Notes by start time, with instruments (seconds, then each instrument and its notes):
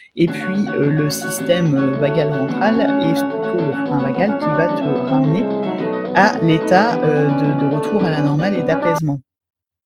0.27 fretless electric bass D2, nylon-string guitar D3 A3 C#4 F#4, cavaquinho D4 A4 C#5 F#5, pandeiro, maracas, surdo
0.41 cavaquinho A4 C#5 F#5, pandeiro, maracas
0.53 muted cavaquinho stroke, pandeiro, maracas
0.66 nylon-string guitar A3 C#4 F#4, cavaquinho A4 C#5 F#5, pandeiro, maracas
0.82 fretless electric bass A1, nylon-string guitar A2, cavaquinho D4 A4 C#5 F#5, pandeiro, maracas, surdo
0.96 nylon-string guitar A3 C#4 F#4, cavaquinho A4 C#5 F#5, pandeiro, maracas
1.09 cavaquinho D4 A4 C#5 F#5, pandeiro
1.21 nylon-string guitar A3 C#4 F#4, cavaquinho A4 C#5 F#5, pandeiro, maracas
1.37 fretless electric bass A1, nylon-string guitar D3 A3 C#4 F#4, cavaquinho D4 A4 C#5 F#5, pandeiro, maracas, surdo
1.51 cavaquinho A4 C#5 F#5, pandeiro, maracas
1.64 muted cavaquinho stroke, pandeiro, maracas
1.76 nylon-string guitar A3 C#4 F#4, cavaquinho A4 C#5 F#5, pandeiro, maracas
1.93 nylon-string guitar A2, fretless electric bass D3, trombone A3, pandeiro, maracas, surdo
2.06 nylon-string guitar A3 C#4 F#4, cavaquinho A4 C#5 F#5, pandeiro, maracas
2.20 pandeiro
2.31 nylon-string guitar A3 C#4 F#4, cavaquinho A4 C#5 F#5, pandeiro, maracas
2.47 fretless electric bass D2, nylon-string guitar D3, trombone B3, cavaquinho D4 A4 C#5 F#5, pandeiro, maracas, surdo
2.62 cavaquinho A4 C#5 F#5, pandeiro, maracas
2.74 trombone C#4, pandeiro, maracas
2.87 nylon-string guitar F#3 A3 C#4, cavaquinho A4 C#5 F#5, pandeiro, maracas
3.03 fretless electric bass D2, nylon-string guitar A2, cavaquinho D4 A4 C#5 F#5, pandeiro, maracas, surdo
3.17 nylon-string guitar F#3 A3 C#4, cavaquinho A4 C#5 F#5, pandeiro, maracas
3.30 trombone A3, pandeiro, maracas
3.42 nylon-string guitar F#3 A3 C#4, cavaquinho A4 C#5 F#5, pandeiro, maracas
3.58 fretless electric bass A1, nylon-string guitar D3 F#3 A3 C#4, cavaquinho D4 A4 C#5 F#5, pandeiro, maracas, surdo
3.72 trombone C#4, cavaquinho A4 C#5 F#5, pandeiro, maracas
3.85 trombone B3, muted cavaquinho stroke, pandeiro, maracas
3.98 nylon-string guitar F#3 A3 C#4, cavaquinho A4 C#5 F#5, pandeiro, maracas
4.13 fretless electric bass F2, nylon-string guitar A2, trombone B3, pandeiro, maracas, surdo
4.27 trombone C#4, cavaquinho A4 C#5 F#5, pandeiro, maracas
4.40 nylon-string guitar F#3 A3 C#4, cavaquinho D4 A4 C#5 F#5, trombone D4, pandeiro, maracas
4.52 cavaquinho A4 C#5 F#5, pandeiro, maracas
4.68 fretless electric bass F#2, nylon-string guitar F#2 E3 A3 C4, cavaquinho F#4 A4 C5 E5, pandeiro, maracas, surdo
4.81 trombone B3, cavaquinho A4 C5 E5, pandeiro, maracas
4.95 pandeiro, maracas
5.07 nylon-string guitar E3 A3 C4, trombone C4, cavaquinho A4 C5 E5, pandeiro, maracas
5.22 fretless electric bass C2, nylon-string guitar F#2, trombone A3, cavaquinho F#4 A4 C5 E5, pandeiro, maracas, surdo
5.36 nylon-string guitar E3 A3 C4, trombone G#3, cavaquinho A4 C5 E5, pandeiro, maracas
5.50 pandeiro
5.63 nylon-string guitar F#3 A3 D#4, trombone F#3, cavaquinho A4 C5 E5, pandeiro, maracas
5.78 fretless electric bass B1, nylon-string guitar B2, trombone A3, cavaquinho D#4 A4 B4 D#5, pandeiro, maracas, surdo
5.92 cavaquinho A4 B4 D#5, pandeiro, maracas
6.05 trombone B3, muted cavaquinho stroke, pandeiro, maracas, surdo
6.17 nylon-string guitar F#3 A3 D#4, cavaquinho A4 B4 D#5, pandeiro, maracas
6.21 trombone B3
6.33 fretless electric bass B1, nylon-string guitar F#2, trombone A3, pandeiro, maracas, surdo
6.49 cavaquinho A4 B4 D#5, pandeiro, maracas
6.60 nylon-string guitar F#3 A3 D#4, cavaquinho D#4 A4 B4 D#5, pandeiro, maracas
6.74 cavaquinho A4 B4 D#5, pandeiro, maracas
6.89 fretless electric bass E2, nylon-string guitar E3 B3 D4 G4, trombone B3, cavaquinho E4 G4 B4 D5, pandeiro, maracas, surdo
7.03 cavaquinho G4 B4 D5, pandeiro, maracas
7.15 trombone C#4, pandeiro, maracas
7.29 nylon-string guitar B3 D4 G4, cavaquinho G4 B4 D5, pandeiro, maracas
7.44 fretless electric bass E2, nylon-string guitar B2, cavaquinho E4 G4 B4 D5, pandeiro, maracas, surdo
7.58 nylon-string guitar B3 D4 G4, cavaquinho G4 B4 D5, pandeiro, maracas
7.71 trombone A3, pandeiro
7.84 nylon-string guitar B3 D4 G4, cavaquinho G4 B4 D5, pandeiro, maracas
7.99 fretless electric bass B1, nylon-string guitar E3 B3 D4 G4, cavaquinho E4 G4 B4 D5, pandeiro, maracas, surdo
8.13 trombone C#4, cavaquinho G4 B4 D5, pandeiro, maracas
8.26 muted cavaquinho stroke, pandeiro, surdo
8.39 nylon-string guitar B3 D4 G4, cavaquinho G4 B4 D5, pandeiro, maracas
8.55 fretless electric bass B1, nylon-string guitar B2, trombone B3, pandeiro, maracas, surdo
8.68 trombone C#4, cavaquinho G4 B4 D5, pandeiro, maracas
8.80 nylon-string guitar B3 D4 G4, trombone D4, cavaquinho E4 G4 B4 D5, pandeiro
8.94 cavaquinho B4 D5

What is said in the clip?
et puis euh, le système euh, vagal ventral et plutôt le frein vagal qui va te ramener à l'état euh, de, retour à la normale et d'apaisement.